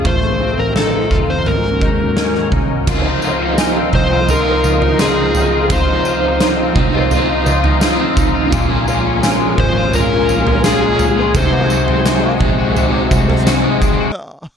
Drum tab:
CC |----------------|x---------------|----------------|----------------|
TB |----------------|x-x-x---x-x-x-x-|x-x-x---x-x-x-x-|x-x-x---x-x-x-x-|
SD |----o-------o---|----o-------o---|----o-------o---|----o-------o---|
FT |o-----o-o-----o-|o-----o-o--o--o-|o-----o-o--o--o-|o-----o-o--o--o-|
BD |o-----o---o---o-|o-----o---------|o-----o-------o-|o-----o---------|

CC |----------------|
TB |x-x-x---x-x-x-x-|
SD |----o-------o---|
FT |o--o--o-o--o----|
BD |o-----o---o---o-|